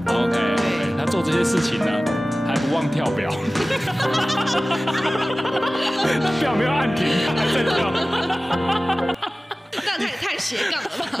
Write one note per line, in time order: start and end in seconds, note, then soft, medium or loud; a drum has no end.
0.00 0.66 F2 loud
0.06 0.41 F3 medium
0.06 0.31 A#3 medium
0.06 0.41 C4 medium
0.06 0.33 A#4 medium
0.06 closed hi-hat loud
0.32 1.04 D4 medium
0.32 1.09 D5 medium
0.32 closed hi-hat medium
0.58 kick loud
0.58 snare loud
0.58 clap medium
0.58 closed hi-hat medium
0.83 1.29 G1 medium
0.83 closed hi-hat soft
0.83 floor tom medium
1.07 1.31 C4 medium
1.07 1.33 C5 medium
1.07 kick medium
1.07 closed hi-hat medium
1.31 1.55 F1 medium
1.31 1.78 A#3 medium
1.31 1.83 A#4 medium
1.31 closed hi-hat medium
1.31 floor tom medium
1.45 snare soft
1.57 1.80 F1 medium
1.57 kick loud
1.57 snare loud
1.57 clap medium
1.57 closed hi-hat medium
1.81 2.05 G#1 medium
1.81 2.05 D#4 medium
1.81 2.07 D#5 medium
1.81 closed hi-hat medium
1.81 floor tom medium
2.06 2.65 A#1 medium
2.06 2.39 D3 medium
2.06 2.40 A#3 soft
2.06 2.40 C4 medium
2.06 2.53 D4 medium
2.06 2.57 D5 loud
2.06 kick medium
2.06 closed hi-hat loud
2.32 closed hi-hat medium
2.56 3.03 C4 medium
2.56 3.07 C5 medium
2.56 kick loud
2.56 snare loud
2.56 clap medium
2.56 closed hi-hat medium
2.81 3.04 D2 medium
2.81 closed hi-hat medium
2.81 floor tom medium
3.05 3.76 G1 medium
3.05 3.38 D3 soft
3.05 3.39 G3 soft
3.05 3.52 B3 medium
3.05 3.51 B4 medium
3.05 kick medium
3.05 closed hi-hat medium
3.30 closed hi-hat medium
3.30 floor tom medium
3.43 snare soft
3.55 kick loud
3.55 snare loud
3.55 clap medium
3.55 closed hi-hat medium
3.80 4.03 B1 medium
3.80 closed hi-hat medium
3.80 floor tom medium
3.93 floor tom medium
4.03 4.51 C2 medium
4.03 4.75 G2 medium
4.03 4.48 C4 medium
4.03 4.10 D4 medium
4.03 4.49 G4 medium
4.03 4.49 C5 medium
4.10 4.52 D#4 medium
4.53 5.75 C2 medium
4.53 4.98 C4 medium
4.53 4.99 D#4 medium
4.53 4.99 G4 medium
4.53 4.99 C5 medium
5.02 5.48 C4 medium
5.02 5.48 D#4 medium
5.02 5.48 G4 medium
5.02 5.49 C5 medium
5.52 5.97 C4 medium
5.52 5.98 D#4 medium
5.52 5.98 G4 medium
5.52 5.98 C5 medium
6.02 6.38 D#2 medium
6.02 6.74 A#2 medium
6.02 6.47 D#4 medium
6.02 6.48 F4 medium
6.02 6.48 G4 medium
6.02 6.48 A#4 medium
6.41 6.52 D#2 medium
6.51 7.24 D#2 medium
6.51 6.97 D#4 medium
6.51 6.97 F4 medium
6.51 6.97 G4 medium
6.51 6.98 C5 medium
7.02 7.47 D#4 medium
7.02 7.47 F4 medium
7.02 7.47 G4 medium
7.02 7.09 A#4 medium
7.09 7.50 C5 medium
7.28 7.74 D#2 medium
7.51 7.76 D#4 medium
7.51 7.75 F4 medium
7.51 7.77 G4 medium
7.51 7.75 A#4 medium
7.76 8.48 F2 medium
7.76 8.47 C3 medium
7.76 8.43 C4 medium
7.76 8.43 F4 medium
7.76 8.43 A#4 medium
7.76 8.44 C5 medium
8.50 9.14 F2 medium
8.50 8.95 C4 medium
8.50 8.96 F4 medium
8.50 8.96 A#4 medium
8.50 8.96 C5 medium
9.00 9.14 C4 medium
9.00 9.14 F4 medium
9.00 9.14 A#4 medium
9.00 9.14 C5 medium